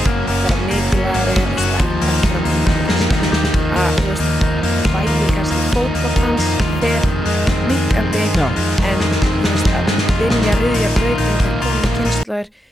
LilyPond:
<<
  \new Staff \with { instrumentName = "Clean electric guitar" } { \time 4/4 \key bes \mixolydian \tempo 4 = 137 bes8 bes8 des'8 bes8 des'8 bes8 des'8 ges'8 | f8 bes8 ees'8 bes8 ees'8 bes8 ees'8 g'8 | ees8 bes8 ees'8 bes8 ees'8 bes8 f'8 bes8 | ees8 bes8 ees'8 bes8 ees'8 bes8 f'8 bes8 |
ees8 aes8 c'8 aes8 c'8 aes8 f'8 aes8 | ees8 aes8 c'8 aes8 c'8 aes8 f'8 ees8 | <ees f'>8 ees'8 f'8 ees'8 bes8 f'8 bes8 ees'8 | }
  \new Staff \with { instrumentName = "Overdriven electric guitar" } { \time 4/4 \key bes \mixolydian <ges bes des' ges'>8 <bes des' ges'>8 <ges bes des' ges'>8 <bes des' ges'>8 <ges bes des' ges'>8 <bes des' ges'>8 <ges bes des' ges'>8 <bes des' ges'>8 | <ees f bes ees' g'>8 <bes ees' g'>8 <ees f bes ees' g'>8 <bes ees' g'>8 <f bes ees' g'>8 <bes ees' g'>8 <ees f bes ees' g'>8 <bes ees' g'>8 | <ees f bes ees'>8 <f bes ees'>8 <ees f bes ees'>8 <f bes ees'>8 <ees f bes ees'>8 <f bes ees'>8 <ees f bes ees'>8 <f bes ees'>8 | <ees f bes ees'>8 <f bes ees'>8 <ees f bes ees'>8 <f bes ees'>8 <ees f bes ees'>8 <f bes ees'>8 <ees f bes ees'>8 <f bes ees'>8 |
<f, c ees aes ees'>8 <ees aes ees'>8 <c ees aes ees'>8 <ees aes ees'>8 <f, c ees aes ees'>8 <ees aes ees'>8 <c ees aes ees'>8 <ees aes ees'>8 | <f, c ees aes ees'>8 <ees aes ees'>8 <c ees aes ees'>8 <ees aes ees'>8 <f, c ees aes ees'>8 <ees aes ees'>8 <c ees aes ees'>8 <bes ees' f'>8 | <bes, ees bes ees' f'>8 <bes ees' f'>8 <bes, ees bes ees' f'>8 <bes ees' f'>8 <ees bes ees' f'>8 <bes ees' f'>8 <bes, ees bes ees' f'>8 <bes ees' f'>8 | }
  \new Staff \with { instrumentName = "Fingered electric bass" } { \clef bass \time 4/4 \key bes \mixolydian ges,,8 ges,,8 ges,,8 ges,,8 ges,,8 aes,,8 ges,,8 ges,,8 | ees,8 ees,8 ees,8 ees,8 ees,8 f,8 ees,8 ees,8 | ees,8 ees,8 ees,8 ees,8 ees,8 f,8 ees,8 ees,8 | r8 ees,8 ees,8 ees,8 ees,8 f,8 ees,8 ees,8 |
f,8 f,8 f,8 f,8 f,8 g,8 f,8 f,8 | f,8 f,8 f,8 f,8 f,8 g,8 f,8 bes,,8 | bes,,8 bes,,8 bes,,8 bes,,8 bes,,8 c,8 bes,,8 bes,,8 | }
  \new DrumStaff \with { instrumentName = "Drums" } \drummode { \time 4/4 <hhp bd cymr>8 hho8 <hhp bd cymr sn>8 hho8 <hhp bd cymr>8 hho8 <hhp bd cymr sn>8 hho8 | <hhp bd cymr>8 hho8 <hhp bd cymr sn>8 hho8 <bd sn>8 sn16 sn16 <bd sn>16 sn16 sn16 sn16 | <hh bd>8 hho8 <hh bd sn>8 hho8 <hh bd>8 hho8 <hh bd sn>8 hho8 | <hh bd>8 hho8 <hh bd sn>8 hho8 <hh bd>8 hho8 <hh bd sn>8 hho8 |
<hh bd>8 hho8 <hh bd sn>8 hho8 <hh bd>8 hho8 <hh bd sn>8 hho8 | <bd sn>8 sn16 sn16 <bd sn>8 sn16 sn16 <bd sn>8 sn16 sn16 <bd sn>8 sn16 sn16 | <hh bd>8 hho8 <hh bd sn>8 hho8 <hh bd>8 hho8 <hh bd sn>8 hho8 | }
>>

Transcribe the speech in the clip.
bara mikilvægari og starri partur af manni sem manneskja. Að þú veist, vægi kannski fótboltans fer minkandi já, en þú veist að vilja riðja brautina fyrir komandi kynnslóður